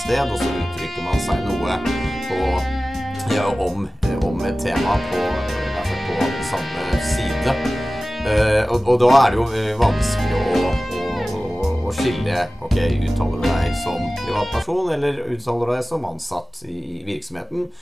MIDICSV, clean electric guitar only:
0, 0, Header, 1, 2, 480
1, 0, Start_track
1, 0, Key_signature, -3, "minor"
1, 0, Tempo, 723764
1, 753, Time_signature, 4, 2, 24, 8
1, 9699, End_track
2, 0, Start_track
2, 0, Title_t, "Clean electric guitar"
2, 0, Program_c, 0, 27
2, 266, Note_on_c, 0, 60, 76
2, 273, Note_on_c, 0, 63, 92
2, 276, Note_on_c, 0, 68, 94
2, 416, Note_off_c, 0, 60, 0
2, 420, Note_off_c, 0, 63, 0
2, 421, Note_off_c, 0, 68, 0
2, 1225, Note_on_c, 0, 58, 70
2, 1231, Note_on_c, 0, 63, 74
2, 1235, Note_on_c, 0, 67, 79
2, 1377, Note_off_c, 0, 58, 0
2, 1379, Note_off_c, 0, 63, 0
2, 1381, Note_off_c, 0, 67, 0
2, 2189, Note_on_c, 0, 58, 90
2, 2193, Note_on_c, 0, 63, 95
2, 2196, Note_on_c, 0, 67, 102
2, 2338, Note_off_c, 0, 58, 0
2, 2340, Note_off_c, 0, 63, 0
2, 2342, Note_off_c, 0, 67, 0
2, 3149, Note_on_c, 0, 58, 76
2, 3153, Note_on_c, 0, 63, 78
2, 3159, Note_on_c, 0, 67, 79
2, 3298, Note_off_c, 0, 58, 0
2, 3301, Note_off_c, 0, 63, 0
2, 3304, Note_off_c, 0, 67, 0
2, 4113, Note_on_c, 0, 58, 78
2, 4117, Note_on_c, 0, 63, 88
2, 4122, Note_on_c, 0, 67, 84
2, 4261, Note_off_c, 0, 58, 0
2, 4263, Note_off_c, 0, 63, 0
2, 4265, Note_off_c, 0, 67, 0
2, 5071, Note_on_c, 0, 58, 77
2, 5076, Note_on_c, 0, 63, 81
2, 5080, Note_on_c, 0, 67, 84
2, 5219, Note_off_c, 0, 58, 0
2, 5222, Note_off_c, 0, 63, 0
2, 5224, Note_off_c, 0, 67, 0
2, 6030, Note_on_c, 0, 58, 87
2, 6035, Note_on_c, 0, 63, 96
2, 6040, Note_on_c, 0, 67, 100
2, 6178, Note_off_c, 0, 58, 0
2, 6181, Note_off_c, 0, 63, 0
2, 6183, Note_off_c, 0, 67, 0
2, 6989, Note_on_c, 0, 60, 76
2, 6994, Note_on_c, 0, 63, 78
2, 6999, Note_on_c, 0, 67, 81
2, 7137, Note_off_c, 0, 60, 0
2, 7140, Note_off_c, 0, 63, 0
2, 7142, Note_off_c, 0, 67, 0
2, 7945, Note_on_c, 0, 60, 91
2, 7949, Note_on_c, 0, 63, 99
2, 7954, Note_on_c, 0, 67, 98
2, 8095, Note_off_c, 0, 60, 0
2, 8097, Note_off_c, 0, 63, 0
2, 8100, Note_off_c, 0, 67, 0
2, 8905, Note_on_c, 0, 53, 80
2, 8910, Note_on_c, 0, 59, 82
2, 8912, Note_on_c, 0, 62, 78
2, 8916, Note_on_c, 0, 70, 87
2, 9055, Note_off_c, 0, 53, 0
2, 9057, Note_off_c, 0, 59, 0
2, 9059, Note_off_c, 0, 62, 0
2, 9060, Note_off_c, 0, 70, 0
2, 9699, End_track
0, 0, End_of_file